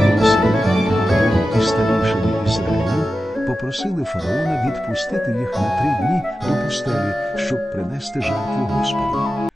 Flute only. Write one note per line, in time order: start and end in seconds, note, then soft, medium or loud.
0.00 0.20 D5 medium
0.21 0.44 A4 loud
0.43 0.55 B4 medium
0.54 0.65 C#5 medium
0.65 0.71 D5 medium
0.87 1.11 A4 medium
1.09 1.31 C#5 medium
1.32 1.54 B4 medium
1.54 2.44 A4 medium
2.91 3.14 A4 medium
3.13 3.37 B4 medium
3.35 3.79 C#5 medium
3.80 3.86 F#5 medium
4.02 4.23 E5 medium
4.24 4.47 D5 medium
4.46 4.69 F#5 medium
4.68 4.92 E5 medium
4.91 5.12 D5 medium
5.12 5.36 C#5 medium
5.34 5.58 B4 medium
5.57 6.03 G#5 medium
6.02 6.23 F#5 medium
6.23 6.29 E5 medium
6.45 6.89 D5 medium
6.90 7.37 D5 medium
7.36 7.80 C#5 medium
8.03 8.27 F5 medium
8.26 8.38 E5 medium
8.37 8.50 A5 medium
8.48 8.70 G#5 medium
8.70 8.92 G#5 medium
8.93 9.16 B5 medium
9.14 9.28 C#6 medium
9.26 9.38 A5 medium
9.37 9.49 G#5 medium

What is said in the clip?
Моїсей, Аарон і старішини Ізраїлю попросили фараона відпустити їх на три дні до пустелі, щоб принести жертву Господу.